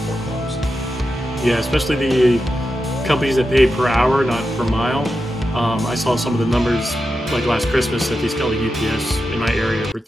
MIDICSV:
0, 0, Header, 1, 8, 480
1, 0, Start_track
1, 0, Tempo, 737101
1, 412, Time_signature, 4, 2, 24, 8
1, 6459, End_track
2, 0, Start_track
2, 0, Title_t, "Ambient pad"
2, 0, Program_c, 0, 92
2, 0, Note_on_c, 0, 69, 78
2, 0, Note_on_c, 0, 79, 69
2, 0, Note_on_c, 0, 81, 84
2, 388, Note_off_c, 0, 69, 0
2, 388, Note_off_c, 0, 81, 0
2, 394, Note_off_c, 0, 79, 0
2, 411, Note_on_c, 0, 69, 83
2, 411, Note_on_c, 0, 81, 91
2, 413, Note_on_c, 0, 76, 77
2, 2314, Note_off_c, 0, 69, 0
2, 2315, Note_off_c, 0, 76, 0
2, 2333, Note_on_c, 0, 79, 76
2, 2337, Note_on_c, 0, 69, 76
2, 4228, Note_off_c, 0, 81, 0
2, 4235, Note_off_c, 0, 79, 0
2, 4237, Note_off_c, 0, 69, 0
2, 4248, Note_on_c, 0, 65, 76
2, 4249, Note_on_c, 0, 86, 94
2, 4250, Note_on_c, 0, 69, 83
2, 6151, Note_off_c, 0, 65, 0
2, 6151, Note_off_c, 0, 69, 0
2, 6168, Note_on_c, 0, 71, 81
2, 6168, Note_on_c, 0, 79, 76
2, 6459, Note_off_c, 0, 71, 0
2, 6459, Note_off_c, 0, 79, 0
2, 6459, Note_off_c, 0, 86, 0
2, 6459, End_track
3, 0, Start_track
3, 0, Title_t, "Soft synth lead"
3, 0, Program_c, 1, 80
3, 167, Note_on_c, 1, 76, 118
3, 624, Note_off_c, 1, 76, 0
3, 886, Note_on_c, 1, 74, 104
3, 1128, Note_on_c, 1, 72, 96
3, 1138, Note_off_c, 1, 74, 0
3, 1361, Note_on_c, 1, 71, 100
3, 1371, Note_off_c, 1, 72, 0
3, 1607, Note_on_c, 1, 69, 91
3, 1617, Note_off_c, 1, 71, 0
3, 1847, Note_on_c, 1, 74, 102
3, 1857, Note_off_c, 1, 69, 0
3, 2338, Note_on_c, 1, 72, 103
3, 2348, Note_off_c, 1, 74, 0
3, 3777, Note_off_c, 1, 72, 0
3, 4252, Note_on_c, 1, 76, 118
3, 4484, Note_on_c, 1, 74, 101
3, 4494, Note_off_c, 1, 76, 0
3, 4729, Note_on_c, 1, 71, 108
3, 4738, Note_off_c, 1, 74, 0
3, 5212, Note_on_c, 1, 69, 106
3, 5222, Note_off_c, 1, 71, 0
3, 5680, Note_on_c, 1, 67, 89
3, 5689, Note_off_c, 1, 69, 0
3, 5927, Note_on_c, 1, 69, 98
3, 5937, Note_off_c, 1, 67, 0
3, 6172, Note_on_c, 1, 71, 114
3, 6182, Note_off_c, 1, 69, 0
3, 6459, Note_off_c, 1, 71, 0
3, 6459, End_track
4, 0, Start_track
4, 0, Title_t, "Clean electric guitar"
4, 0, Program_c, 2, 27
4, 0, Note_on_c, 2, 52, 67
4, 0, Note_on_c, 2, 57, 70
4, 0, Note_on_c, 2, 60, 65
4, 177, Note_off_c, 2, 52, 0
4, 180, Note_on_c, 2, 52, 66
4, 421, Note_off_c, 2, 52, 0
4, 424, Note_on_c, 2, 52, 69
4, 656, Note_off_c, 2, 57, 0
4, 659, Note_on_c, 2, 57, 65
4, 897, Note_off_c, 2, 52, 0
4, 905, Note_on_c, 2, 52, 67
4, 1134, Note_off_c, 2, 60, 0
4, 1137, Note_on_c, 2, 60, 70
4, 1373, Note_off_c, 2, 57, 0
4, 1375, Note_on_c, 2, 57, 71
4, 1606, Note_off_c, 2, 52, 0
4, 1614, Note_on_c, 2, 52, 70
4, 1854, Note_off_c, 2, 57, 0
4, 1857, Note_on_c, 2, 57, 70
4, 2085, Note_off_c, 2, 52, 0
4, 2093, Note_on_c, 2, 52, 67
4, 2325, Note_off_c, 2, 52, 0
4, 2333, Note_on_c, 2, 52, 79
4, 2336, Note_off_c, 2, 60, 0
4, 2572, Note_off_c, 2, 57, 0
4, 2575, Note_on_c, 2, 57, 66
4, 2805, Note_off_c, 2, 52, 0
4, 2813, Note_on_c, 2, 52, 70
4, 3057, Note_on_c, 2, 60, 63
4, 3291, Note_off_c, 2, 57, 0
4, 3299, Note_on_c, 2, 57, 66
4, 3535, Note_off_c, 2, 52, 0
4, 3543, Note_on_c, 2, 52, 66
4, 3775, Note_off_c, 2, 57, 0
4, 3783, Note_on_c, 2, 57, 65
4, 4007, Note_off_c, 2, 52, 0
4, 4015, Note_on_c, 2, 52, 64
4, 4250, Note_off_c, 2, 52, 0
4, 4252, Note_on_c, 2, 53, 78
4, 4256, Note_off_c, 2, 60, 0
4, 4259, Note_off_c, 2, 57, 0
4, 4498, Note_on_c, 2, 57, 72
4, 4738, Note_on_c, 2, 65, 82
4, 4983, Note_on_c, 2, 62, 72
4, 5212, Note_off_c, 2, 53, 0
4, 5219, Note_on_c, 2, 53, 73
4, 5453, Note_off_c, 2, 57, 0
4, 5461, Note_on_c, 2, 57, 67
4, 5683, Note_off_c, 2, 53, 0
4, 5691, Note_on_c, 2, 53, 65
4, 5926, Note_off_c, 2, 57, 0
4, 5933, Note_on_c, 2, 57, 67
4, 5935, Note_off_c, 2, 65, 0
4, 6166, Note_off_c, 2, 57, 0
4, 6168, Note_on_c, 2, 59, 80
4, 6172, Note_off_c, 2, 53, 0
4, 6177, Note_off_c, 2, 62, 0
4, 6402, Note_off_c, 2, 59, 0
4, 6410, Note_on_c, 2, 59, 69
4, 6459, Note_off_c, 2, 59, 0
4, 6459, End_track
5, 0, Start_track
5, 0, Title_t, "Distorted electric guitar"
5, 0, Program_c, 3, 30
5, 4489, Note_on_c, 3, 62, 61
5, 4508, Note_on_c, 3, 57, 57
5, 4736, Note_off_c, 3, 57, 0
5, 4749, Note_off_c, 3, 62, 0
5, 4976, Note_on_c, 3, 62, 74
5, 4996, Note_on_c, 3, 57, 63
5, 5219, Note_off_c, 3, 57, 0
5, 5227, Note_off_c, 3, 62, 0
5, 5933, Note_on_c, 3, 62, 78
5, 5954, Note_on_c, 3, 57, 59
5, 6159, Note_off_c, 3, 62, 0
5, 6169, Note_off_c, 3, 57, 0
5, 6407, Note_on_c, 3, 55, 71
5, 6426, Note_on_c, 3, 50, 55
5, 6459, Note_off_c, 3, 50, 0
5, 6459, Note_off_c, 3, 55, 0
5, 6459, End_track
6, 0, Start_track
6, 0, Title_t, "Overdriven electric guitar"
6, 0, Program_c, 4, 29
6, 0, Note_on_c, 4, 45, 86
6, 0, Note_on_c, 4, 52, 82
6, 0, Note_on_c, 4, 57, 89
6, 0, Note_on_c, 4, 60, 93
6, 0, Note_on_c, 4, 64, 98
6, 394, Note_off_c, 4, 45, 0
6, 408, Note_on_c, 4, 48, 90
6, 411, Note_off_c, 4, 52, 0
6, 414, Note_on_c, 4, 52, 88
6, 416, Note_off_c, 4, 57, 0
6, 419, Note_on_c, 4, 55, 89
6, 424, Note_off_c, 4, 60, 0
6, 425, Note_off_c, 4, 64, 0
6, 426, Note_on_c, 4, 60, 88
6, 427, Note_on_c, 4, 64, 94
6, 2318, Note_off_c, 4, 48, 0
6, 2320, Note_off_c, 4, 52, 0
6, 2322, Note_on_c, 4, 45, 81
6, 2323, Note_off_c, 4, 55, 0
6, 2327, Note_off_c, 4, 60, 0
6, 2327, Note_off_c, 4, 64, 0
6, 2328, Note_on_c, 4, 52, 86
6, 2331, Note_on_c, 4, 57, 77
6, 2337, Note_on_c, 4, 60, 88
6, 2341, Note_on_c, 4, 64, 88
6, 4234, Note_off_c, 4, 45, 0
6, 4237, Note_off_c, 4, 52, 0
6, 4238, Note_off_c, 4, 57, 0
6, 4242, Note_off_c, 4, 60, 0
6, 4244, Note_off_c, 4, 64, 0
6, 4252, Note_on_c, 4, 50, 96
6, 4256, Note_on_c, 4, 53, 91
6, 4264, Note_on_c, 4, 57, 100
6, 4270, Note_on_c, 4, 62, 99
6, 4721, Note_off_c, 4, 50, 0
6, 4727, Note_off_c, 4, 53, 0
6, 4729, Note_on_c, 4, 50, 84
6, 4734, Note_off_c, 4, 57, 0
6, 4734, Note_on_c, 4, 53, 78
6, 4741, Note_on_c, 4, 57, 85
6, 4747, Note_off_c, 4, 62, 0
6, 4749, Note_on_c, 4, 62, 92
6, 5199, Note_off_c, 4, 50, 0
6, 5207, Note_on_c, 4, 50, 98
6, 5209, Note_off_c, 4, 53, 0
6, 5213, Note_off_c, 4, 57, 0
6, 5217, Note_off_c, 4, 62, 0
6, 5217, Note_on_c, 4, 53, 100
6, 5221, Note_on_c, 4, 57, 99
6, 5225, Note_on_c, 4, 62, 98
6, 5451, Note_off_c, 4, 62, 0
6, 5458, Note_on_c, 4, 62, 75
6, 5461, Note_off_c, 4, 57, 0
6, 5469, Note_off_c, 4, 53, 0
6, 5469, Note_on_c, 4, 57, 71
6, 5477, Note_on_c, 4, 53, 59
6, 5686, Note_off_c, 4, 50, 0
6, 5694, Note_on_c, 4, 50, 71
6, 5696, Note_off_c, 4, 53, 0
6, 5698, Note_off_c, 4, 57, 0
6, 5704, Note_on_c, 4, 53, 66
6, 5706, Note_off_c, 4, 62, 0
6, 5706, Note_on_c, 4, 57, 78
6, 5713, Note_on_c, 4, 62, 73
6, 6159, Note_off_c, 4, 50, 0
6, 6164, Note_off_c, 4, 53, 0
6, 6165, Note_off_c, 4, 57, 0
6, 6169, Note_off_c, 4, 62, 0
6, 6174, Note_on_c, 4, 43, 92
6, 6181, Note_on_c, 4, 50, 90
6, 6186, Note_on_c, 4, 55, 96
6, 6189, Note_on_c, 4, 59, 95
6, 6192, Note_on_c, 4, 62, 103
6, 6459, Note_off_c, 4, 43, 0
6, 6459, Note_off_c, 4, 50, 0
6, 6459, Note_off_c, 4, 55, 0
6, 6459, Note_off_c, 4, 59, 0
6, 6459, Note_off_c, 4, 62, 0
6, 6459, End_track
7, 0, Start_track
7, 0, Title_t, "Picked electric bass"
7, 0, Program_c, 5, 34
7, 0, Note_on_c, 5, 33, 91
7, 159, Note_off_c, 5, 33, 0
7, 170, Note_on_c, 5, 35, 81
7, 409, Note_off_c, 5, 35, 0
7, 409, Note_on_c, 5, 36, 81
7, 641, Note_off_c, 5, 36, 0
7, 648, Note_on_c, 5, 36, 75
7, 881, Note_off_c, 5, 36, 0
7, 884, Note_on_c, 5, 36, 80
7, 1349, Note_off_c, 5, 36, 0
7, 1367, Note_on_c, 5, 36, 93
7, 1601, Note_off_c, 5, 36, 0
7, 1607, Note_on_c, 5, 36, 85
7, 1840, Note_off_c, 5, 36, 0
7, 1844, Note_on_c, 5, 36, 89
7, 2079, Note_off_c, 5, 36, 0
7, 2090, Note_on_c, 5, 36, 82
7, 2322, Note_off_c, 5, 36, 0
7, 2326, Note_on_c, 5, 33, 87
7, 2560, Note_off_c, 5, 33, 0
7, 2565, Note_on_c, 5, 33, 78
7, 2800, Note_off_c, 5, 33, 0
7, 2811, Note_on_c, 5, 33, 74
7, 3273, Note_off_c, 5, 33, 0
7, 3286, Note_on_c, 5, 33, 89
7, 3521, Note_off_c, 5, 33, 0
7, 3527, Note_on_c, 5, 33, 86
7, 3761, Note_off_c, 5, 33, 0
7, 3772, Note_on_c, 5, 33, 87
7, 4003, Note_off_c, 5, 33, 0
7, 4013, Note_on_c, 5, 33, 76
7, 4244, Note_off_c, 5, 33, 0
7, 4247, Note_on_c, 5, 38, 90
7, 4422, Note_off_c, 5, 38, 0
7, 4493, Note_on_c, 5, 38, 85
7, 4666, Note_off_c, 5, 38, 0
7, 4733, Note_on_c, 5, 38, 78
7, 4906, Note_off_c, 5, 38, 0
7, 4969, Note_on_c, 5, 38, 102
7, 5144, Note_off_c, 5, 38, 0
7, 5207, Note_on_c, 5, 38, 90
7, 5382, Note_off_c, 5, 38, 0
7, 5447, Note_on_c, 5, 38, 90
7, 5622, Note_off_c, 5, 38, 0
7, 5693, Note_on_c, 5, 38, 93
7, 5865, Note_off_c, 5, 38, 0
7, 5931, Note_on_c, 5, 29, 93
7, 6104, Note_off_c, 5, 29, 0
7, 6169, Note_on_c, 5, 31, 93
7, 6343, Note_off_c, 5, 31, 0
7, 6412, Note_on_c, 5, 31, 82
7, 6459, Note_off_c, 5, 31, 0
7, 6459, End_track
8, 0, Start_track
8, 0, Title_t, "Drums"
8, 411, Note_on_c, 9, 36, 104
8, 412, Note_on_c, 9, 46, 56
8, 476, Note_off_c, 9, 36, 0
8, 477, Note_off_c, 9, 46, 0
8, 650, Note_on_c, 9, 36, 86
8, 715, Note_off_c, 9, 36, 0
8, 892, Note_on_c, 9, 46, 54
8, 957, Note_off_c, 9, 46, 0
8, 1129, Note_on_c, 9, 36, 80
8, 1194, Note_off_c, 9, 36, 0
8, 1369, Note_on_c, 9, 46, 53
8, 1374, Note_on_c, 9, 38, 112
8, 1434, Note_off_c, 9, 46, 0
8, 1440, Note_off_c, 9, 38, 0
8, 1608, Note_on_c, 9, 36, 85
8, 1673, Note_off_c, 9, 36, 0
8, 1847, Note_on_c, 9, 46, 52
8, 1912, Note_off_c, 9, 46, 0
8, 1977, Note_on_c, 9, 38, 30
8, 2042, Note_off_c, 9, 38, 0
8, 2324, Note_on_c, 9, 46, 51
8, 2328, Note_on_c, 9, 36, 107
8, 2389, Note_off_c, 9, 46, 0
8, 2393, Note_off_c, 9, 36, 0
8, 2567, Note_on_c, 9, 36, 86
8, 2632, Note_off_c, 9, 36, 0
8, 2806, Note_on_c, 9, 46, 52
8, 2871, Note_off_c, 9, 46, 0
8, 3048, Note_on_c, 9, 36, 86
8, 3113, Note_off_c, 9, 36, 0
8, 3288, Note_on_c, 9, 46, 54
8, 3293, Note_on_c, 9, 38, 103
8, 3353, Note_off_c, 9, 46, 0
8, 3358, Note_off_c, 9, 38, 0
8, 3528, Note_on_c, 9, 36, 83
8, 3593, Note_off_c, 9, 36, 0
8, 3768, Note_on_c, 9, 46, 59
8, 3833, Note_off_c, 9, 46, 0
8, 4249, Note_on_c, 9, 49, 81
8, 4250, Note_on_c, 9, 36, 103
8, 4314, Note_off_c, 9, 49, 0
8, 4315, Note_off_c, 9, 36, 0
8, 4492, Note_on_c, 9, 49, 67
8, 4557, Note_off_c, 9, 49, 0
8, 4733, Note_on_c, 9, 54, 94
8, 4735, Note_on_c, 9, 49, 73
8, 4799, Note_off_c, 9, 54, 0
8, 4801, Note_off_c, 9, 49, 0
8, 4970, Note_on_c, 9, 36, 90
8, 4970, Note_on_c, 9, 49, 61
8, 5035, Note_off_c, 9, 36, 0
8, 5035, Note_off_c, 9, 49, 0
8, 5210, Note_on_c, 9, 49, 80
8, 5216, Note_on_c, 9, 38, 120
8, 5275, Note_off_c, 9, 49, 0
8, 5281, Note_off_c, 9, 38, 0
8, 5452, Note_on_c, 9, 49, 59
8, 5517, Note_off_c, 9, 49, 0
8, 5692, Note_on_c, 9, 54, 94
8, 5694, Note_on_c, 9, 49, 82
8, 5757, Note_off_c, 9, 54, 0
8, 5759, Note_off_c, 9, 49, 0
8, 5930, Note_on_c, 9, 36, 92
8, 5930, Note_on_c, 9, 49, 61
8, 5995, Note_off_c, 9, 36, 0
8, 5995, Note_off_c, 9, 49, 0
8, 6170, Note_on_c, 9, 36, 109
8, 6171, Note_on_c, 9, 49, 82
8, 6235, Note_off_c, 9, 36, 0
8, 6236, Note_off_c, 9, 49, 0
8, 6410, Note_on_c, 9, 49, 65
8, 6459, Note_off_c, 9, 49, 0
8, 6459, End_track
0, 0, End_of_file